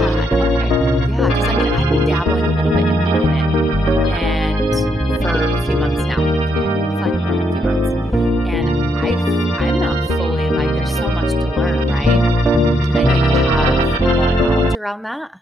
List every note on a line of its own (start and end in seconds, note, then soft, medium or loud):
0.00 0.24 A1 medium
0.00 0.18 D#4 medium
0.00 0.18 F4 medium
0.00 0.18 A4 medium
0.00 0.18 C5 medium
0.00 0.14 D#5 loud
0.11 1.06 F4 medium
0.11 1.06 A#4 medium
0.11 1.05 C#5 medium
0.31 0.73 A#1 loud
0.31 1.06 A#2 medium
0.31 0.67 F3 medium
0.31 0.67 A#3 medium
0.31 0.55 C#4 medium
0.31 0.68 C#4 medium
0.31 0.55 F4 medium
0.31 0.55 A#4 medium
0.31 0.55 C#5 medium
0.70 0.97 C#4 medium
0.70 0.97 F4 medium
0.70 0.97 A#4 medium
0.70 0.97 D#5 loud
0.80 1.30 C2 medium
1.19 1.29 C#4 medium
1.19 1.29 F4 medium
1.19 1.29 A#4 medium
1.19 1.29 C5 medium
1.27 1.71 A#1 loud
1.27 2.02 A#2 medium
1.27 1.64 G#3 medium
1.27 1.65 C4 medium
1.27 1.65 D4 medium
1.27 1.58 F4 medium
1.27 1.59 G#4 medium
1.31 1.58 D5 loud
1.57 1.73 D4 medium
1.57 1.73 F4 medium
1.57 2.23 F4 medium
1.57 1.73 G#4 medium
1.57 2.23 G#4 medium
1.57 1.73 A#4 medium
1.57 1.99 C5 loud
1.78 2.19 D2 medium
1.91 2.12 D4 medium
1.91 2.12 F4 medium
1.91 2.12 G#4 medium
1.91 2.12 A#4 medium
2.00 2.08 C5 soft
2.09 2.27 D#4 medium
2.09 2.54 A#4 medium
2.26 2.68 D#2 loud
2.26 3.01 D#3 medium
2.26 3.20 G#3 medium
2.26 2.50 A#3 medium
2.26 3.05 A#3 medium
2.26 2.50 D#4 medium
2.26 3.05 D#4 medium
2.26 2.50 G#4 medium
2.26 2.50 A#4 medium
2.65 2.91 A#3 medium
2.65 2.91 D#4 medium
2.65 2.91 G#4 medium
2.65 2.92 A#4 medium
2.74 3.16 F2 medium
2.74 2.89 G#4 medium
3.05 3.23 A#3 medium
3.05 3.24 D#4 medium
3.05 3.99 G4 loud
3.14 3.24 A#3 medium
3.14 3.24 D#4 medium
3.14 3.24 G#4 medium
3.14 3.24 C5 medium
3.23 3.65 D#2 loud
3.23 3.98 D#3 medium
3.23 4.18 G3 medium
3.23 4.18 A#3 soft
3.23 4.03 D#4 medium
3.54 3.69 A#3 medium
3.54 3.69 D#4 medium
3.54 3.69 G4 medium
3.54 3.69 A#4 medium
3.73 4.14 G1 medium
3.87 4.08 A#3 medium
3.87 4.08 D#4 medium
3.87 4.08 G4 medium
3.87 4.08 C#5 medium
4.04 4.23 D#4 medium
4.04 5.16 G#4 medium
4.04 5.16 C5 medium
4.21 4.63 G#1 medium
4.21 4.96 G#2 medium
4.21 5.19 D#3 medium
4.21 6.16 G#3 medium
4.21 5.16 G#3 soft
4.21 4.45 C4 medium
4.21 5.19 C4 medium
4.21 5.16 C4 soft
4.21 4.45 D#4 medium
4.21 5.19 D#4 medium
4.21 5.17 D#4 soft
4.21 4.45 G#4 medium
4.21 4.45 C5 medium
4.60 4.86 C4 medium
4.60 4.86 D#4 medium
4.60 4.86 G#4 medium
4.60 4.86 C5 medium
4.71 4.96 A#1 medium
5.00 5.16 C2 medium
5.09 5.19 C4 medium
5.09 5.19 D#4 medium
5.09 5.19 G#4 medium
5.09 5.19 C5 medium
5.18 5.61 A#1 medium
5.18 5.94 A#2 medium
5.18 6.16 F3 medium
5.18 5.55 G#3 soft
5.18 7.13 A#3 medium
5.18 5.56 C4 soft
5.18 6.16 D4 medium
5.18 5.56 D4 medium
5.18 6.14 F4 medium
5.18 5.67 D5 medium
5.22 6.14 G#4 medium
5.34 5.55 D4 medium
5.34 5.55 F4 medium
5.34 5.55 G#4 medium
5.34 5.55 A#4 medium
5.67 5.93 C#2 medium
5.67 5.99 D4 medium
5.67 5.99 F4 medium
5.67 5.99 G#4 medium
5.67 5.99 A#4 medium
5.67 5.99 D5 medium
5.98 6.14 D2 medium
5.98 6.16 C5 medium
6.16 6.59 D#2 medium
6.16 8.11 D#3 medium
6.16 6.92 D#3 soft
6.16 7.14 G3 medium
6.16 7.11 G3 soft
6.16 6.41 A#3 medium
6.16 6.48 A#3 soft
6.16 7.14 D#4 medium
6.16 6.41 D#4 medium
6.16 6.48 D#4 medium
6.16 6.41 G4 medium
6.16 6.48 G4 medium
6.16 6.41 A#4 medium
6.16 6.45 A#4 medium
6.49 7.42 A#3 medium
6.49 7.15 D#4 medium
6.49 7.42 G4 medium
6.56 6.83 A#3 medium
6.56 6.82 D#4 medium
6.56 6.82 G4 medium
6.56 6.83 A#4 medium
6.65 7.07 G2 medium
7.05 7.15 A#3 medium
7.05 7.15 D#4 medium
7.05 7.15 G4 medium
7.05 7.15 C5 medium
7.13 7.56 F2 medium
7.13 10.06 F3 medium
7.13 8.09 G3 soft
7.13 8.12 A3 medium
7.13 8.10 A3 soft
7.13 8.12 C4 medium
7.13 8.10 D#4 medium
7.29 7.50 C4 medium
7.29 7.50 D#4 medium
7.29 7.50 F4 medium
7.29 7.50 A4 medium
7.63 7.89 G#1 medium
7.63 7.95 C4 medium
7.63 7.95 D#4 medium
7.63 7.95 F4 medium
7.63 7.96 C5 medium
7.93 8.10 A1 medium
8.11 8.54 A#1 loud
8.11 8.88 A#2 medium
8.11 10.07 D3 medium
8.11 8.49 F3 soft
8.11 12.01 A#3 medium
8.11 8.37 A#3 medium
8.11 8.49 A#3 soft
8.11 10.07 D4 medium
8.11 8.37 D4 medium
8.11 8.50 D4 medium
8.11 8.37 F4 medium
8.11 8.37 A#4 medium
8.52 8.79 A#3 medium
8.52 8.79 D4 medium
8.52 8.79 F4 medium
8.52 8.79 A#4 medium
8.61 9.04 D2 medium
8.61 9.57 D4 medium
8.61 9.12 F4 medium
8.61 9.12 A#4 medium
9.02 9.13 A#3 medium
9.02 9.13 D4 medium
9.02 9.13 F4 medium
9.02 9.13 A#4 medium
9.10 9.52 F2 medium
9.10 9.60 F4 medium
9.10 10.07 A#4 medium
9.10 9.58 D5 medium
9.27 9.48 A#3 medium
9.27 9.47 D4 medium
9.27 9.48 F4 medium
9.27 9.48 G#4 medium
9.59 9.85 C#2 medium
9.59 9.92 A#3 medium
9.59 9.92 D4 medium
9.59 9.92 F4 medium
9.59 10.07 F4 medium
9.59 9.92 C5 medium
9.59 10.12 C5 medium
9.91 10.07 D2 medium
10.09 10.51 D#2 loud
10.09 12.04 D#3 medium
10.09 10.85 D#3 medium
10.09 12.03 G3 medium
10.09 10.33 A#3 medium
10.09 10.33 D#4 medium
10.09 12.04 D#4 medium
10.09 10.38 D#4 medium
10.09 10.33 G4 medium
10.09 10.90 G4 medium
10.09 10.33 A#4 medium
10.09 10.61 A#4 medium
10.38 11.04 G3 soft
10.38 11.04 A#3 soft
10.38 10.89 D#4 medium
10.50 10.76 A#3 medium
10.50 10.76 D#4 medium
10.50 10.76 G4 medium
10.50 10.76 A#4 medium
10.58 11.00 C2 medium
10.58 10.90 C5 medium
10.90 11.83 D#4 soft
10.90 11.84 G4 soft
10.90 11.83 A#4 medium
10.98 11.09 A#3 medium
10.98 11.09 D#4 medium
10.98 11.09 G4 medium
10.98 11.09 C5 medium
11.07 11.49 A#1 medium
11.22 11.43 A#3 medium
11.22 11.43 D#4 medium
11.22 11.43 G4 medium
11.22 11.43 C#5 medium
11.57 11.98 C#2 medium
11.57 11.88 A#3 medium
11.57 11.88 D#4 medium
11.57 11.88 G4 medium
11.57 11.88 C5 medium
11.88 13.00 F4 medium
11.88 13.00 A#4 medium
11.88 13.07 D5 medium
12.04 12.46 A#1 loud
12.04 12.80 A#2 medium
12.04 12.41 F3 medium
12.04 12.29 A#3 medium
12.04 12.42 A#3 medium
12.04 12.30 D4 medium
12.04 12.29 F4 medium
12.04 12.29 A#4 medium
12.04 12.30 D5 medium
12.09 12.43 D4 medium
12.45 12.71 A#3 medium
12.45 12.71 D4 medium
12.45 12.71 F4 medium
12.45 12.71 A#4 medium
12.45 12.71 D5 loud
12.54 12.96 D2 medium
12.94 13.04 A#3 medium
12.94 13.04 D4 medium
12.94 13.04 F4 medium
12.94 13.04 A#4 medium
12.94 13.04 D5 medium
13.03 13.44 C2 loud
13.03 13.78 C3 medium
13.03 13.97 E3 medium
13.03 13.97 A#3 medium
13.03 13.98 D4 medium
13.03 13.98 G4 medium
13.03 13.98 A#4 medium
13.03 13.33 E5 loud
13.33 13.48 C4 medium
13.33 13.48 E4 medium
13.33 13.48 G4 medium
13.33 13.48 A#4 medium
13.33 13.48 C5 medium
13.33 13.53 E5 loud
13.51 13.93 E1 medium
13.51 13.83 E5 loud
13.67 13.87 C4 medium
13.67 13.87 E4 medium
13.67 13.87 G4 medium
13.67 13.87 A#4 medium
13.67 13.87 C5 medium
13.83 14.00 D5 loud
13.99 14.41 F1 loud
13.99 14.75 F3 soft
13.99 14.24 A3 medium
13.99 14.75 A3 medium
13.99 14.24 C4 medium
13.99 14.31 C4 medium
13.99 14.24 F4 medium
13.99 14.31 F4 medium
13.99 14.24 A4 medium
13.99 14.31 A4 medium
13.99 14.24 C5 medium
13.99 14.32 C5 loud
14.32 14.75 C4 medium
14.32 14.75 F4 medium
14.32 14.75 A4 medium
14.39 14.66 A3 medium
14.39 14.66 C4 medium
14.39 14.65 F4 medium
14.39 14.66 A4 medium
14.39 14.65 D5 medium
14.48 14.75 A1 loud